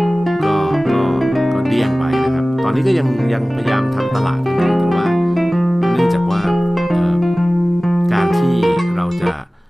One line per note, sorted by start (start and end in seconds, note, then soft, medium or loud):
0.00 0.38 F3 medium
0.00 0.83 G#3 soft
0.00 0.25 G#4 medium
0.26 0.40 F4 medium
0.39 0.70 D#3 medium
0.39 0.72 G4 medium
0.70 0.85 D3 medium
0.70 0.87 E4 medium
0.85 1.31 C3 medium
0.85 4.36 G3 soft
0.85 3.18 A#3 soft
0.85 1.19 F4 medium
1.21 1.34 E4 medium
1.32 1.78 C3 medium
1.32 1.65 D#4 medium
1.65 1.79 D4 medium
1.78 2.25 C3 medium
1.83 2.12 D#4 medium
2.13 2.26 G4 medium
2.26 2.72 C3 medium
2.58 2.70 A#4 soft
2.73 3.17 C3 medium
3.05 3.49 D4 soft
3.18 3.64 C3 medium
3.18 4.58 A#3 soft
3.50 4.58 D4 soft
3.65 4.10 C3 medium
3.65 3.97 D5 medium
4.00 4.15 C5 medium
4.11 4.56 C3 medium
4.11 4.44 A#4 medium
4.46 4.59 G4 medium
4.58 5.04 F3 medium
4.58 8.08 G#3 soft
4.58 5.53 C4 soft
4.58 4.91 G#4 medium
4.91 5.05 G4 medium
5.04 5.52 F3 medium
5.04 5.36 F4 medium
5.36 5.51 E4 medium
5.52 5.97 F3 medium
5.52 5.83 D#4 medium
5.83 5.97 G4 medium
5.97 6.43 F3 medium
5.97 6.30 A#4 medium
6.30 6.44 G4 medium
6.44 6.89 F3 medium
6.44 6.77 G#4 medium
6.77 6.91 C5 medium
6.90 7.37 F3 medium
6.90 8.33 D#4 soft
7.22 8.28 F4 soft
7.37 7.82 F3 medium
7.83 8.28 F3 medium
8.18 8.31 G4 medium
8.30 8.75 F3 medium
8.30 8.62 G#4 medium
8.63 8.79 A#4 loud
8.76 9.21 F3 medium
8.76 9.11 C5 loud
9.11 9.24 A4 medium
9.22 9.33 F3 medium
9.26 9.33 A#4 medium